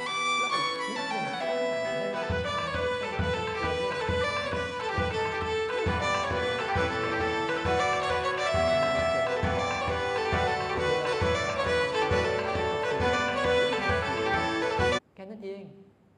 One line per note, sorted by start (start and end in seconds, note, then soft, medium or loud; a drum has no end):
0.06 0.51 E3 soft
0.06 0.52 B3 medium
0.06 0.52 G4 medium
0.06 0.53 B4 medium
0.06 0.50 D6 medium
0.51 0.96 E3 medium
0.51 0.97 C#4 medium
0.51 0.97 A4 medium
0.51 0.98 B4 medium
0.51 0.77 C#6 medium
0.80 0.98 B5 medium
0.96 1.23 E3 medium
0.96 1.24 C#4 medium
0.96 1.24 A4 medium
0.96 1.25 B4 medium
0.96 1.12 A5 medium
1.11 1.35 G5 medium
1.24 1.39 E3 soft
1.24 1.40 C#4 medium
1.24 1.41 A4 medium
1.24 1.41 B4 medium
1.33 1.42 F#5 medium
1.40 1.83 E3 medium
1.40 1.85 B3 medium
1.40 1.85 G4 medium
1.40 1.87 B4 medium
1.40 2.14 E5 medium
1.85 2.12 E3 medium
1.85 2.13 B3 medium
1.85 2.14 G4 medium
1.85 2.14 B4 medium
2.13 2.30 E3 medium
2.13 2.30 B3 medium
2.13 2.31 G4 medium
2.13 2.21 B4 medium
2.13 2.22 B4 medium
2.13 2.24 B4 medium
2.13 2.31 B4 medium
2.22 2.30 A4 medium
2.22 2.33 A4 medium
2.30 2.45 B4 medium
2.30 2.43 B4 medium
2.30 2.45 B4 medium
2.30 bodhran medium
2.45 2.65 D5 medium
2.45 2.69 D5 medium
2.58 bodhran medium
2.66 2.73 C#5 medium
2.66 2.75 C#5 medium
2.66 2.77 C#5 medium
2.74 3.00 B4 medium
2.74 3.04 B4 medium
2.74 3.05 B4 medium
2.74 bodhran medium
3.02 3.18 A4 medium
3.02 3.11 A4 medium
3.02 3.14 A4 medium
3.11 3.19 G4 medium
3.11 3.20 G4 medium
3.19 3.32 B4 medium
3.19 3.34 B4 medium
3.19 3.36 B4 loud
3.19 bodhran medium
3.33 3.56 A4 medium
3.33 3.65 A4 medium
3.33 3.56 A4 medium
3.47 bodhran medium
3.55 3.64 G4 medium
3.55 3.66 G4 medium
3.62 3.89 B4 medium
3.62 3.90 B4 medium
3.62 3.92 B4 medium
3.62 bodhran medium
3.91 3.99 B4 medium
3.91 4.02 B4 medium
3.91 bodhran medium
4.00 4.06 A4 medium
4.00 4.09 A4 medium
4.00 4.10 A4 medium
4.07 4.20 B4 medium
4.07 4.25 B4 loud
4.07 4.23 B4 medium
4.07 bodhran medium
4.21 4.42 D5 medium
4.21 4.32 D5 medium
4.21 4.47 D5 medium
4.37 bodhran medium
4.43 4.51 C#5 medium
4.43 4.52 C#5 medium
4.43 4.53 C#5 medium
4.51 4.79 B4 medium
4.51 bodhran medium
4.79 4.88 A4 medium
4.79 4.89 A4 medium
4.79 bodhran medium
4.88 4.96 G4 medium
4.88 4.97 G4 medium
4.88 5.00 G4 medium
4.97 5.10 B4 medium
4.97 5.12 B4 medium
4.97 5.12 B4 loud
4.97 bodhran medium
5.10 5.32 A4 medium
5.10 5.35 A4 medium
5.10 5.36 A4 medium
5.25 bodhran medium
5.32 5.40 G4 medium
5.32 5.42 G4 medium
5.41 5.68 A4 medium
5.41 5.69 A4 medium
5.41 5.71 A4 medium
5.41 bodhran medium
5.69 5.77 B4 medium
5.69 5.79 B4 medium
5.69 5.80 B4 medium
5.69 bodhran medium
5.77 5.85 A4 medium
5.77 5.87 A4 medium
5.77 5.89 A4 medium
5.86 6.30 G2 medium
5.86 6.31 E3 medium
5.86 6.31 B3 medium
5.86 6.32 G4 medium
5.86 6.20 B4 medium
5.86 6.01 B4 loud
5.86 6.01 B4 medium
5.86 bodhran medium
6.01 6.24 D5 medium
6.01 6.25 D5 medium
6.14 bodhran medium
6.23 6.31 C#5 medium
6.30 6.58 G2 medium
6.30 6.59 E3 medium
6.30 6.60 B3 medium
6.30 6.60 G4 medium
6.30 6.58 B4 medium
6.30 6.60 B4 medium
6.30 6.62 B4 medium
6.30 bodhran medium
6.59 6.76 G2 medium
6.59 6.75 E3 medium
6.59 6.76 B3 medium
6.59 6.77 G4 medium
6.59 6.67 A4 medium
6.59 6.70 A4 medium
6.59 bodhran medium
6.68 6.75 G4 medium
6.68 6.76 G4 medium
6.75 7.19 A2 medium
6.75 7.20 E3 medium
6.75 7.21 C#4 medium
6.75 7.21 E4 medium
6.75 6.88 B4 medium
6.75 6.89 B4 loud
6.75 6.90 B4 medium
6.75 bodhran medium
6.88 7.10 A4 medium
6.88 7.18 A4 medium
6.88 7.14 A4 medium
7.03 bodhran medium
7.11 7.19 G4 medium
7.11 7.22 G4 medium
7.20 7.64 A2 medium
7.20 7.65 E3 medium
7.20 7.66 C#4 medium
7.20 7.66 E4 medium
7.20 7.47 A4 medium
7.20 7.50 A4 loud
7.20 7.47 A4 medium
7.20 bodhran medium
7.48 7.56 B4 medium
7.48 7.57 B4 medium
7.48 7.59 B4 medium
7.48 bodhran medium
7.56 7.64 A4 medium
7.56 7.66 A4 medium
7.65 8.09 A2 medium
7.65 8.09 D3 medium
7.65 8.10 A3 medium
7.65 8.10 F#4 medium
7.65 7.78 B4 medium
7.65 7.81 B4 loud
7.65 7.78 B4 medium
7.65 bodhran medium
7.79 8.00 D5 medium
7.79 8.01 D5 medium
7.93 bodhran medium
8.01 8.09 C#5 medium
8.01 8.11 C#5 medium
8.01 8.10 C#5 medium
8.09 8.36 A2 medium
8.09 8.38 D3 medium
8.09 8.38 A3 medium
8.09 8.39 F#4 medium
8.09 8.22 B4 medium
8.09 8.24 B4 medium
8.09 8.24 B4 loud
8.09 bodhran medium
8.23 8.37 C#5 medium
8.23 8.30 C#5 medium
8.37 8.53 A2 medium
8.37 8.54 D3 medium
8.37 8.54 A3 medium
8.37 8.55 F#4 medium
8.37 8.45 D5 medium
8.37 8.48 D5 medium
8.37 bodhran medium
8.45 8.67 E5 medium
8.45 8.66 E5 medium
8.45 8.70 E5 medium
8.53 8.97 G2 medium
8.53 8.97 E3 medium
8.53 8.98 B3 medium
8.53 8.99 G4 medium
8.53 bodhran medium
8.68 8.93 E5 medium
8.68 8.94 E5 medium
8.68 8.96 E5 medium
8.68 8.72 F#5 medium
8.83 bodhran medium
8.94 9.41 G2 medium
8.94 8.98 D5 medium
8.94 9.01 E5 medium
8.94 9.25 E5 medium
8.94 9.27 E5 medium
8.99 9.42 E3 medium
8.99 9.43 B3 medium
8.99 9.43 G4 medium
8.99 9.09 E5 medium
8.99 bodhran medium
9.10 9.26 E5 medium
9.27 9.35 B4 medium
9.27 9.38 B4 medium
9.27 bodhran medium
9.36 9.44 A4 medium
9.36 9.47 A4 medium
9.42 9.85 G2 medium
9.42 9.86 E3 medium
9.42 9.87 B3 medium
9.42 9.88 G4 medium
9.42 9.57 B4 medium
9.42 9.60 B4 medium
9.42 bodhran medium
9.58 9.89 D5 medium
9.58 9.83 D5 medium
9.71 bodhran medium
9.81 9.91 C#5 medium
9.86 10.31 G2 medium
9.86 10.32 E3 medium
9.86 10.32 B3 medium
9.86 10.33 G4 medium
9.86 10.14 B4 medium
9.86 10.19 B4 medium
9.86 bodhran medium
10.16 10.24 A4 medium
10.16 10.27 A4 medium
10.16 bodhran medium
10.24 10.33 G4 medium
10.24 10.35 G4 medium
10.32 10.74 A2 medium
10.32 10.76 D3 medium
10.32 10.77 A3 medium
10.32 10.77 F#4 medium
10.32 10.47 B4 medium
10.32 10.49 B4 medium
10.32 bodhran medium
10.46 10.70 A4 medium
10.46 10.71 A4 medium
10.60 bodhran medium
10.69 10.77 G4 medium
10.69 10.76 G4 medium
10.76 11.03 A2 medium
10.76 11.04 D3 medium
10.76 11.05 A3 medium
10.76 11.05 F#4 medium
10.76 11.03 B4 loud
10.76 11.03 B4 medium
10.76 bodhran medium
11.04 11.20 A2 medium
11.04 11.21 D3 medium
11.04 11.21 A3 medium
11.04 11.22 F#4 medium
11.04 11.13 B4 medium
11.04 11.14 B4 loud
11.04 bodhran medium
11.13 11.22 A4 medium
11.21 11.64 A2 medium
11.21 11.65 E3 medium
11.21 11.65 C#4 medium
11.21 11.66 E4 medium
11.21 11.36 B4 loud
11.21 11.36 B4 medium
11.21 bodhran medium
11.35 11.57 D5 medium
11.35 11.56 D5 medium
11.50 bodhran medium
11.58 11.66 C#5 medium
11.58 11.65 C#5 medium
11.65 12.09 A2 medium
11.65 12.10 E3 medium
11.65 12.11 C#4 medium
11.65 12.11 E4 medium
11.65 11.92 B4 medium
11.65 11.92 B4 loud
11.65 bodhran medium
11.94 12.02 A4 medium
11.94 12.03 A4 medium
11.94 bodhran medium
12.02 12.09 G4 medium
12.02 12.11 G4 medium
12.10 12.53 A2 medium
12.10 12.54 F#3 medium
12.10 12.55 A3 medium
12.10 12.56 D4 medium
12.10 12.26 B4 loud
12.10 12.25 B4 medium
12.10 bodhran medium
12.24 12.45 A4 medium
12.24 12.48 A4 medium
12.39 bodhran medium
12.46 12.57 G4 medium
12.46 12.55 G4 medium
12.55 12.99 A2 medium
12.55 13.00 F#3 medium
12.55 13.00 A3 medium
12.55 13.00 D4 medium
12.55 12.84 A4 medium
12.55 12.83 A4 medium
12.55 bodhran medium
12.83 12.92 B4 medium
12.83 12.93 B4 medium
12.83 bodhran medium
12.91 12.98 A4 medium
12.91 13.00 A4 medium
12.99 13.43 G2 medium
12.99 13.44 D3 medium
12.99 13.45 B3 medium
12.99 13.45 D4 medium
12.99 13.15 B4 loud
12.99 13.34 B4 medium
12.99 13.14 B4 medium
12.99 bodhran medium
13.13 13.35 D5 medium
13.28 bodhran medium
13.36 13.46 C#5 medium
13.36 13.45 C#5 medium
13.36 13.44 C#5 medium
13.44 13.88 G2 medium
13.44 13.89 D3 medium
13.44 13.89 B3 medium
13.44 13.90 D4 medium
13.44 13.70 B4 medium
13.44 13.74 B4 loud
13.44 13.68 B4 medium
13.44 bodhran medium
13.69 13.77 A4 medium
13.69 13.80 A4 loud
13.69 13.77 A4 medium
13.69 13.72 B4 medium
13.69 bodhran medium
13.79 13.89 G4 medium
13.79 13.91 G4 medium
13.79 13.89 G4 medium
13.79 13.81 A4 medium
13.88 14.32 A2 medium
13.88 14.33 E3 medium
13.88 14.34 C#4 medium
13.88 14.34 E4 medium
13.88 14.02 B4 medium
13.88 14.04 B4 medium
13.88 14.02 B4 loud
13.88 bodhran medium
14.02 14.26 A4 medium
14.02 14.27 A4 medium
14.02 14.24 A4 medium
14.17 bodhran medium
14.25 14.35 G4 medium
14.25 14.34 G4 medium
14.33 14.60 A2 medium
14.33 14.61 E3 medium
14.33 14.62 C#4 medium
14.33 14.63 E4 medium
14.33 14.63 A4 loud
14.33 14.69 A4 medium
14.33 14.60 A4 medium
14.33 bodhran medium
14.61 14.78 A2 medium
14.61 14.78 E3 medium
14.61 14.79 C#4 medium
14.61 14.79 E4 medium
14.61 14.72 B4 loud
14.61 14.70 B4 medium
14.70 14.79 A4 medium
14.70 14.78 A4 medium
14.78 14.99 B2 medium
14.78 14.99 D3 medium
14.78 14.99 B3 medium
14.78 14.99 F#4 medium
14.78 14.94 B4 loud
14.78 14.93 B4 medium
14.78 bodhran medium
14.92 14.99 D5 loud
14.92 14.99 D5 medium